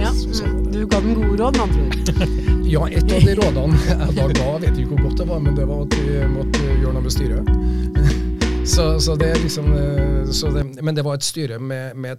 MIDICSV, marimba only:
0, 0, Header, 1, 2, 480
1, 0, Start_track
1, 0, Key_signature, 5, "minor"
1, 0, Tempo, 625000
1, 1902, Time_signature, 4, 2, 24, 8
1, 8156, End_track
2, 0, Start_track
2, 0, Title_t, "Marimba"
2, 0, Program_c, 0, 12
2, 0, Note_on_c, 0, 56, 87
2, 0, Note_on_c, 0, 59, 82
2, 0, Note_on_c, 0, 63, 81
2, 0, Note_on_c, 0, 66, 92
2, 317, Note_off_c, 0, 56, 0
2, 317, Note_off_c, 0, 59, 0
2, 318, Note_off_c, 0, 63, 0
2, 319, Note_off_c, 0, 66, 0
2, 344, Note_on_c, 0, 56, 76
2, 345, Note_on_c, 0, 59, 69
2, 347, Note_on_c, 0, 63, 71
2, 350, Note_on_c, 0, 66, 85
2, 461, Note_off_c, 0, 56, 0
2, 462, Note_off_c, 0, 59, 0
2, 462, Note_off_c, 0, 63, 0
2, 464, Note_off_c, 0, 66, 0
2, 697, Note_on_c, 0, 56, 76
2, 697, Note_on_c, 0, 59, 68
2, 698, Note_on_c, 0, 63, 67
2, 701, Note_on_c, 0, 66, 80
2, 828, Note_off_c, 0, 56, 0
2, 828, Note_off_c, 0, 59, 0
2, 829, Note_off_c, 0, 63, 0
2, 830, Note_off_c, 0, 66, 0
2, 938, Note_on_c, 0, 56, 87
2, 939, Note_on_c, 0, 59, 76
2, 941, Note_on_c, 0, 63, 77
2, 943, Note_on_c, 0, 66, 95
2, 1068, Note_off_c, 0, 56, 0
2, 1069, Note_off_c, 0, 59, 0
2, 1070, Note_off_c, 0, 63, 0
2, 1071, Note_off_c, 0, 66, 0
2, 1306, Note_on_c, 0, 56, 73
2, 1308, Note_on_c, 0, 59, 67
2, 1308, Note_on_c, 0, 63, 66
2, 1310, Note_on_c, 0, 66, 79
2, 1422, Note_off_c, 0, 56, 0
2, 1423, Note_off_c, 0, 59, 0
2, 1423, Note_off_c, 0, 63, 0
2, 1424, Note_off_c, 0, 66, 0
2, 1658, Note_on_c, 0, 56, 71
2, 1659, Note_on_c, 0, 59, 66
2, 1661, Note_on_c, 0, 63, 68
2, 1663, Note_on_c, 0, 66, 80
2, 1789, Note_off_c, 0, 56, 0
2, 1789, Note_off_c, 0, 59, 0
2, 1790, Note_off_c, 0, 63, 0
2, 1791, Note_off_c, 0, 66, 0
2, 1901, Note_on_c, 0, 54, 92
2, 1902, Note_on_c, 0, 59, 85
2, 1904, Note_on_c, 0, 63, 84
2, 1906, Note_on_c, 0, 66, 94
2, 2238, Note_off_c, 0, 54, 0
2, 2239, Note_off_c, 0, 59, 0
2, 2240, Note_off_c, 0, 63, 0
2, 2241, Note_off_c, 0, 66, 0
2, 2267, Note_on_c, 0, 54, 75
2, 2268, Note_on_c, 0, 59, 69
2, 2270, Note_on_c, 0, 63, 69
2, 2271, Note_on_c, 0, 66, 89
2, 2382, Note_off_c, 0, 54, 0
2, 2383, Note_off_c, 0, 59, 0
2, 2384, Note_off_c, 0, 63, 0
2, 2384, Note_off_c, 0, 66, 0
2, 2618, Note_on_c, 0, 54, 71
2, 2620, Note_on_c, 0, 59, 66
2, 2622, Note_on_c, 0, 63, 66
2, 2623, Note_on_c, 0, 66, 81
2, 2749, Note_off_c, 0, 54, 0
2, 2750, Note_off_c, 0, 59, 0
2, 2751, Note_off_c, 0, 63, 0
2, 2751, Note_off_c, 0, 66, 0
2, 2861, Note_on_c, 0, 54, 88
2, 2862, Note_on_c, 0, 59, 79
2, 2864, Note_on_c, 0, 63, 79
2, 2865, Note_on_c, 0, 66, 102
2, 2990, Note_off_c, 0, 54, 0
2, 2991, Note_off_c, 0, 59, 0
2, 2991, Note_off_c, 0, 63, 0
2, 2992, Note_off_c, 0, 66, 0
2, 3229, Note_on_c, 0, 54, 72
2, 3230, Note_on_c, 0, 59, 66
2, 3231, Note_on_c, 0, 63, 65
2, 3233, Note_on_c, 0, 66, 81
2, 3343, Note_off_c, 0, 54, 0
2, 3344, Note_off_c, 0, 59, 0
2, 3344, Note_off_c, 0, 63, 0
2, 3345, Note_off_c, 0, 66, 0
2, 3581, Note_on_c, 0, 54, 74
2, 3583, Note_on_c, 0, 59, 68
2, 3583, Note_on_c, 0, 63, 68
2, 3586, Note_on_c, 0, 66, 80
2, 3710, Note_off_c, 0, 54, 0
2, 3711, Note_off_c, 0, 59, 0
2, 3711, Note_off_c, 0, 63, 0
2, 3712, Note_off_c, 0, 66, 0
2, 3822, Note_on_c, 0, 56, 84
2, 3823, Note_on_c, 0, 59, 81
2, 3825, Note_on_c, 0, 63, 84
2, 3826, Note_on_c, 0, 66, 97
2, 4158, Note_off_c, 0, 56, 0
2, 4159, Note_off_c, 0, 59, 0
2, 4160, Note_off_c, 0, 63, 0
2, 4161, Note_off_c, 0, 66, 0
2, 4187, Note_on_c, 0, 56, 78
2, 4188, Note_on_c, 0, 59, 69
2, 4189, Note_on_c, 0, 63, 72
2, 4192, Note_on_c, 0, 66, 89
2, 4303, Note_off_c, 0, 56, 0
2, 4303, Note_off_c, 0, 59, 0
2, 4304, Note_off_c, 0, 63, 0
2, 4305, Note_off_c, 0, 66, 0
2, 4539, Note_on_c, 0, 56, 71
2, 4541, Note_on_c, 0, 59, 71
2, 4542, Note_on_c, 0, 63, 66
2, 4544, Note_on_c, 0, 66, 84
2, 4669, Note_off_c, 0, 56, 0
2, 4670, Note_off_c, 0, 59, 0
2, 4671, Note_off_c, 0, 63, 0
2, 4672, Note_off_c, 0, 66, 0
2, 4780, Note_on_c, 0, 56, 86
2, 4781, Note_on_c, 0, 59, 82
2, 4782, Note_on_c, 0, 63, 82
2, 4783, Note_on_c, 0, 66, 98
2, 4909, Note_off_c, 0, 56, 0
2, 4910, Note_off_c, 0, 59, 0
2, 4911, Note_off_c, 0, 63, 0
2, 4911, Note_off_c, 0, 66, 0
2, 5147, Note_on_c, 0, 56, 75
2, 5148, Note_on_c, 0, 59, 67
2, 5150, Note_on_c, 0, 63, 65
2, 5151, Note_on_c, 0, 66, 76
2, 5262, Note_off_c, 0, 56, 0
2, 5263, Note_off_c, 0, 59, 0
2, 5264, Note_off_c, 0, 63, 0
2, 5264, Note_off_c, 0, 66, 0
2, 5498, Note_on_c, 0, 56, 74
2, 5500, Note_on_c, 0, 59, 64
2, 5501, Note_on_c, 0, 63, 66
2, 5503, Note_on_c, 0, 66, 81
2, 5629, Note_off_c, 0, 56, 0
2, 5630, Note_off_c, 0, 59, 0
2, 5630, Note_off_c, 0, 63, 0
2, 5631, Note_off_c, 0, 66, 0
2, 5737, Note_on_c, 0, 54, 87
2, 5738, Note_on_c, 0, 59, 84
2, 5741, Note_on_c, 0, 63, 79
2, 5742, Note_on_c, 0, 66, 92
2, 6076, Note_off_c, 0, 54, 0
2, 6077, Note_off_c, 0, 59, 0
2, 6078, Note_off_c, 0, 63, 0
2, 6079, Note_off_c, 0, 66, 0
2, 6108, Note_on_c, 0, 54, 74
2, 6109, Note_on_c, 0, 59, 70
2, 6111, Note_on_c, 0, 63, 70
2, 6112, Note_on_c, 0, 66, 86
2, 6223, Note_off_c, 0, 54, 0
2, 6223, Note_off_c, 0, 59, 0
2, 6224, Note_off_c, 0, 63, 0
2, 6225, Note_off_c, 0, 66, 0
2, 6461, Note_on_c, 0, 54, 73
2, 6462, Note_on_c, 0, 59, 68
2, 6463, Note_on_c, 0, 63, 67
2, 6464, Note_on_c, 0, 66, 82
2, 6590, Note_off_c, 0, 54, 0
2, 6590, Note_off_c, 0, 59, 0
2, 6591, Note_off_c, 0, 63, 0
2, 6592, Note_off_c, 0, 66, 0
2, 6701, Note_on_c, 0, 54, 91
2, 6703, Note_on_c, 0, 59, 82
2, 6704, Note_on_c, 0, 63, 83
2, 6705, Note_on_c, 0, 66, 99
2, 6830, Note_off_c, 0, 54, 0
2, 6831, Note_off_c, 0, 59, 0
2, 6831, Note_off_c, 0, 63, 0
2, 6832, Note_off_c, 0, 66, 0
2, 7068, Note_on_c, 0, 54, 70
2, 7070, Note_on_c, 0, 59, 63
2, 7071, Note_on_c, 0, 63, 66
2, 7072, Note_on_c, 0, 66, 82
2, 7183, Note_off_c, 0, 54, 0
2, 7184, Note_off_c, 0, 59, 0
2, 7184, Note_off_c, 0, 63, 0
2, 7185, Note_off_c, 0, 66, 0
2, 7421, Note_on_c, 0, 54, 73
2, 7424, Note_on_c, 0, 59, 69
2, 7424, Note_on_c, 0, 63, 67
2, 7427, Note_on_c, 0, 66, 80
2, 7550, Note_off_c, 0, 54, 0
2, 7551, Note_off_c, 0, 59, 0
2, 7552, Note_off_c, 0, 63, 0
2, 7553, Note_off_c, 0, 66, 0
2, 7662, Note_on_c, 0, 56, 83
2, 7663, Note_on_c, 0, 59, 78
2, 7665, Note_on_c, 0, 63, 83
2, 7666, Note_on_c, 0, 66, 96
2, 7999, Note_off_c, 0, 56, 0
2, 7999, Note_off_c, 0, 59, 0
2, 8000, Note_off_c, 0, 63, 0
2, 8001, Note_off_c, 0, 66, 0
2, 8029, Note_on_c, 0, 56, 78
2, 8031, Note_on_c, 0, 59, 72
2, 8033, Note_on_c, 0, 63, 70
2, 8034, Note_on_c, 0, 66, 87
2, 8143, Note_off_c, 0, 56, 0
2, 8144, Note_off_c, 0, 59, 0
2, 8145, Note_off_c, 0, 63, 0
2, 8146, Note_off_c, 0, 66, 0
2, 8156, End_track
0, 0, End_of_file